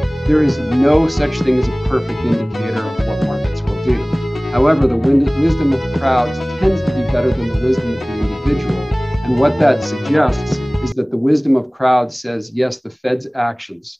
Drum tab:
HH |xxxxxxxx|xxxxxxxx|xxxxxxxx|xxxxxxxx|
SD |--o---o-|--o---o-|--o---o-|--o---o-|
BD |oo--oo-o|o----o-o|oo--oo-o|o----o-o|

HH |xxxxxxxx|xxxxxxxx|
SD |--o---o-|--o---o-|
BD |oo--oo-o|o----o-o|